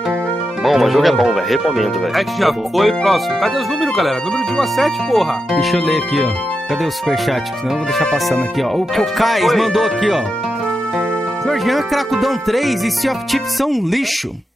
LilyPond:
<<
  \new Staff \with { instrumentName = "Accordion" } { \time 4/4 \key f \mixolydian \tempo 4 = 88 << { \tuplet 3/2 { a'8 bes'8 c''8 } a'8 bes'4. r4 | \tuplet 3/2 { f''8 g''8 f''8 a''8 a''8 c'''8 } bes''4. bes''8 | c'''4. a''8 \tuplet 3/2 { bes''8 f''8 g''8 ees''8 d''4 } | r1 |
r1 | } \\ { r1 | r1 | r2. r8 c''8~ | c''8 r8 ees''4 d''4 bes'8 a'8~ |
a'4 a'4. r4 c''8 | } >> }
  \new Staff \with { instrumentName = "Kora" } { \time 4/4 \key f \mixolydian f''16 r16 d''16 g'8 a''8 bes'8 d''8 bes'16 d''8 f''8~ | f''16 r16 d''16 g'8 a'8 bes'8 d''8 bes'16 d''8 f''8~ | f''16 r16 d''16 g'8 a'8 bes'8 d''8 bes'16 d''8 f''8~ | f''16 r16 bes'8. g'8 c''8 ees'8 d''16 bes'8 bes8~ |
bes16 r16 bes8. g'8 c''8 r8 d''16 bes'8 bes'8 | }
  \new Staff \with { instrumentName = "Kora" } { \time 4/4 \key f \mixolydian f8 r8 c'8 r16 c'16 r8 bes,8 r16 bes8 r16 | f8 r8 c'8 r16 c'16 r8 bes,8 r16 bes8 r16 | f8 r8 c'8 r16 c'16 r8 bes,8 r16 bes8 r16 | f8 r8 c'8 r16 c'16 r8 bes,8 r16 bes8 r16 |
f8 r8 c'8 r16 c'16 r8 bes,8 r16 bes8 r16 | }
>>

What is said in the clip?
Bom, mas o jogo é bom, velho. Recomendo, velho. 7 já foi, próximo. Cadê os números, galera? Número de 1 a 7, porra. Deixa eu ler aqui, ó. Cadê o superchat? Senão eu vou deixar passando aqui, ó. O Cocais mandou aqui, ó. Georgian, Cracudão 3 e Sea of Tips são um lixo.